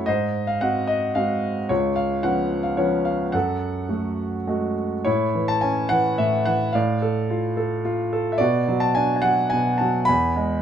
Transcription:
0.06 G#2 C5 D#5
0.47 F5
0.61 G#3 C4 F#4 F#5
0.87 D#5
1.15 G#3 C4 F#4 F5
1.69 C#2 F4 C#5
1.96 F5
2.23 F3 B3 C#4 F#5
2.63 F5
2.77 F3 B3 C#4 C#5
3.05 F5
3.32 F#2 A4 F#5
3.89 F#3 A3 F#4
4.47 G#3 A3 F#4
5.05 A2 E4 C#5
5.35 E3
5.48 A5
5.61 C#4 G#5
5.89 E3 F#5
6.18 A2 E5
6.45 E3 F#5
6.73 A2 D5 F5
7.02 A4
7.30 F4
7.57 A4
7.85 F4
8.13 A4
8.32 E5
8.38 B2 F#4 D5
8.68 F#3
8.80 A5
8.95 D4 G#5
9.16 G#5
9.22 F#3 F#5
9.50 B2 G#5
9.78 F#3 A5
10.05 E2 G#5 B5
10.36 G#3

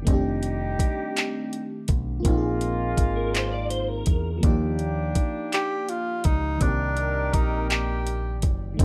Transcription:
0.02 D#3 A3
0.07 F1 G3 C4 D4 D#4 G4, kick, closed hi-hat
0.13 G4
0.43 closed hi-hat
0.79 muted fingered electric bass stroke, kick, closed hi-hat
1.17 clap, closed hi-hat
1.53 closed hi-hat
1.88 B1, kick, closed hi-hat
2.20 A#3 F4
2.24 A#1 G#3 A#3 C4 D#4 F4, kick, closed hi-hat
2.31 G4
2.37 G#4
2.61 closed hi-hat
2.97 G#1, kick, closed hi-hat
3.16 A#4
3.34 C5, clap, closed hi-hat
3.52 D5
3.70 C5, closed hi-hat
3.88 A#4
4.06 E2, kick, closed hi-hat
4.38 F3 A#3
4.42 D#2 A#3 D4 G4 D5, kick, closed hi-hat
4.46 D#4 G4
4.79 closed hi-hat
5.15 muted fingered electric bass stroke, kick, closed hi-hat
5.53 G4, clap, closed hi-hat
5.89 F4, closed hi-hat
6.24 C#2 D#4, kick, closed hi-hat
6.57 D#3 A#3, closed hi-hat
6.61 C2 D#3 C4 D4 G4 A#4, kick
6.65 G4 D5
6.97 closed hi-hat
7.33 A#1 D#4, kick, closed hi-hat
7.69 G4, clap, closed hi-hat
8.07 closed hi-hat
8.42 F#1, kick, closed hi-hat
8.74 D#3 A3
8.79 F1 A3 C4 D#4 A4, kick, closed hi-hat

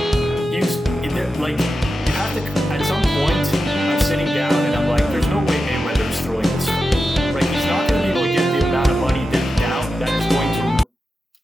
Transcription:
Already playing: E2 B2 E3 G#4
0.13 E1 E2 B2, kick, open hi-hat
0.37 E2 B2, open hi-hat
0.61 E2 B2, snare, open hi-hat
0.86 E1 E2 B2, kick, open hi-hat
1.09 B1 E2 B2, open hi-hat
1.34 D2 E2 B2, open hi-hat
1.58 B1 E2 B2 E3, snare, open hi-hat
1.82 G#1 E2 B2 E3, kick, open hi-hat
2.06 G1 G2 D3 G3, muted clean electric guitar stroke, kick, crash
2.31 G2 D3, muted clean electric guitar stroke
2.54 G2 D3 B3 D4 G4 B4, snare, open hi-hat
2.78 G1 G2 D3 A4, muted clean electric guitar stroke
2.92 G4
3.03 G2 D3 E4, muted clean electric guitar stroke, kick, open hi-hat
3.28 G2 D3 B3 D4 G4 B4, kick
3.51 G2 D3 G3, muted clean electric guitar stroke, snare, open hi-hat
3.67 D4
3.76 G2 D3 G3 B3 D4 G4 B4
3.90 snare
4.00 G1 G2 D3, kick, open hi-hat
4.24 G2 D3 D4, muted clean electric guitar stroke
4.48 G2 D3 B3 D4 G4 B4, snare, open hi-hat
4.72 G1 G2 D3, muted clean electric guitar stroke
4.97 D2 G2 D3, muted clean electric guitar stroke, kick, open hi-hat
5.21 G2 D3 B3 D4 G4 B4, kick
5.46 G2 D3 G3, muted clean electric guitar stroke, snare, open hi-hat
5.70 E1 G2 D3 G3 B3 D4 G4 B4
5.95 F1 F2 C3 F3, muted clean electric guitar stroke, kick, open hi-hat
6.19 F2 C3, muted clean electric guitar stroke
6.43 F2 C3 G3 A3 G4 C5, snare, open hi-hat
6.66 F1 F2 C3 A4, muted clean electric guitar stroke
6.81 G4
6.92 F2 C3 E4, muted clean electric guitar stroke, kick, open hi-hat
7.16 F2 C3 G3 A3 D4 G4 C5, kick
7.30 snare
7.40 F2 C3 F3, muted clean electric guitar stroke, snare, open hi-hat
7.54 D4
7.64 F2 C3 F3 G3 A3 G4 C5
7.88 F1 F2 C3, muted clean electric guitar stroke, kick, open hi-hat
8.12 F2 C3 F4, muted clean electric guitar stroke
8.35 F2 C3 G3 A3 G4 C5, snare, open hi-hat
8.60 F1 F2 C3, muted clean electric guitar stroke, kick
8.84 C2 F2 C3, muted clean electric guitar stroke, kick, open hi-hat
9.08 F2 C3 G3 A3 G4 C5, kick
9.33 F2 C3 F3, muted clean electric guitar stroke, snare, open hi-hat
9.57 A1 A2 E3 A3 C4 E4 B4, kick
9.70 snare
9.81 A1 A2 E3, muted clean electric guitar stroke, open hi-hat, shaker
10.05 A2 E3 C5, muted clean electric guitar stroke, shaker
10.21 G4
10.29 A2 E3 A3 C4 E4 B4, snare, open hi-hat, shaker
10.54 A1 A2 E3, muted clean electric guitar stroke, shaker
10.70 A4
10.79 A2 E3, muted clean electric guitar stroke, kick, open hi-hat, shaker

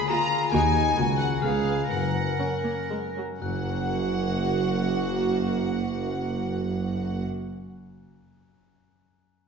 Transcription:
Already playing: D3 A#3 F4 A#4
0.08 G#3 F4 G#4 A#5
0.31 F4
0.52 D#2 D#3 A#3 D#4 F#4 G#5
0.75 F#4 A#4
0.97 C#2 C#3 A#3 F#4
1.18 F#4 A#4 F#5 F#6
1.42 C#2 C#3 B3 G#4 F5 F6
1.66 G#4 B4
1.90 F#1 F#2 A#4 F#5 F#6
2.15 C#4
2.39 C#4 A#4
2.64 A#3 C#5
2.89 G#3 A#4
3.15 F#3 F#4
3.40 F#1 F#2 A#3 F#4 F#5 F#6
3.48 F#3
3.56 C#4
3.62 F#4
3.69 A#4
3.76 F#5

